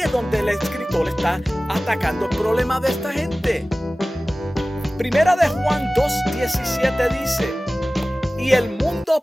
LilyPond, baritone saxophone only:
\new Staff \with { instrumentName = "Baritone saxophone" } { \clef bass \time 4/4 \key c \lydian \tempo 4 = 106 b,8. r2 r8. b,8 | e,8. r2 r8. g,8 | g,8. r2 r8. b,8 | c8. r2 r8. g,8 | }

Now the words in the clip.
es donde el escritor está atacando el problema de esta gente. Primera de Juan 2.17 dice, y el mundo